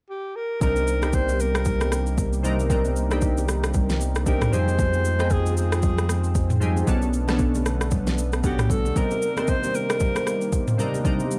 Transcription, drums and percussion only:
0.61 kick, low conga, shaker
0.76 high conga, shaker
0.88 shaker
1.02 cross-stick, high conga, shaker
1.13 kick, shaker
1.29 high conga, shaker
1.40 shaker
1.55 cross-stick, shaker
1.65 kick, low conga, shaker
1.81 cross-stick, high conga, shaker
1.92 cross-stick, shaker
2.07 shaker
2.18 kick, high conga, shaker
2.33 shaker
2.44 low conga, shaker
2.59 high conga, shaker
2.70 kick, low conga, shaker
2.85 high conga, shaker
2.96 shaker
3.11 cross-stick, high conga, shaker
3.21 kick, shaker
3.38 high conga, shaker
3.49 cross-stick, shaker
3.64 cross-stick, shaker
3.74 kick, low conga, shaker
3.89 snare, high conga, shaker
4.01 shaker
4.15 cross-stick, shaker
4.26 kick, high conga, shaker
4.41 cross-stick, mid tom, shaker
4.53 low conga, shaker
4.68 high conga, shaker
4.79 kick, low conga, shaker
4.94 high conga, shaker
5.05 shaker
5.19 cross-stick, high conga, shaker
5.30 kick, shaker
5.46 high conga, shaker
5.57 shaker
5.72 cross-stick, shaker
5.82 kick, low conga, shaker
5.98 cross-stick, high conga, shaker
6.09 cross-stick, shaker
6.24 shaker
6.35 kick, high conga, shaker
6.50 mid tom, shaker
6.62 low conga, shaker
6.76 high conga, shaker
6.87 kick, low conga, shaker
7.02 high conga, shaker
7.13 shaker
7.28 cross-stick, snare, high conga, shaker
7.39 kick, shaker
7.55 high conga, shaker
7.66 cross-stick, shaker
7.81 cross-stick, high conga, shaker
7.91 kick, low conga, shaker
8.07 snare, high conga, shaker
8.18 shaker
8.33 cross-stick, shaker
8.44 kick, high conga, shaker
8.59 cross-stick, mid tom, shaker
8.70 kick, low conga, shaker
8.85 high conga, shaker
8.96 kick, low conga, shaker
9.11 high conga, shaker
9.22 shaker
9.37 cross-stick, high conga, shaker
9.48 kick, shaker
9.64 high conga, shaker
9.75 shaker
9.90 cross-stick, shaker
10.00 kick, low conga, shaker
10.15 cross-stick, high conga, shaker
10.27 cross-stick, shaker
10.41 shaker
10.52 kick, high conga, shaker
10.68 mid tom, shaker
10.79 low conga, shaker
10.94 high conga, shaker
11.05 kick, low conga, shaker
11.20 high conga, shaker
11.31 shaker

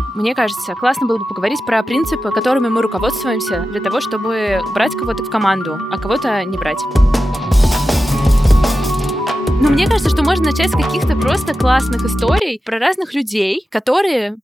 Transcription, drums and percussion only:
6.96 kick, closed hi-hat
7.15 closed hi-hat
7.35 closed hi-hat
7.54 closed hi-hat
7.64 kick
7.73 clap, closed hi-hat
7.80 closed hi-hat
7.86 closed hi-hat
7.92 kick, closed hi-hat
8.12 closed hi-hat
8.18 closed hi-hat
8.25 closed hi-hat
8.31 closed hi-hat
8.38 closed hi-hat
8.44 closed hi-hat
8.51 kick, closed hi-hat
8.70 closed hi-hat
8.89 closed hi-hat
8.94 closed hi-hat
8.99 closed hi-hat
9.04 closed hi-hat
9.09 closed hi-hat
9.28 clap, closed hi-hat
9.47 kick, closed hi-hat
9.67 closed hi-hat
9.86 kick, closed hi-hat
9.91 closed hi-hat
9.96 closed hi-hat
10.01 closed hi-hat
10.05 kick, closed hi-hat
10.25 closed hi-hat
10.44 closed hi-hat
10.64 closed hi-hat
10.73 kick
10.83 clap, closed hi-hat
10.89 closed hi-hat
10.96 closed hi-hat
11.02 kick, closed hi-hat
11.22 closed hi-hat
11.28 closed hi-hat
11.35 closed hi-hat
11.41 closed hi-hat
11.48 closed hi-hat
11.54 closed hi-hat
11.60 kick, closed hi-hat
11.80 closed hi-hat, open hi-hat
11.86 closed hi-hat
11.93 closed hi-hat
11.99 closed hi-hat
12.19 closed hi-hat
12.28 kick

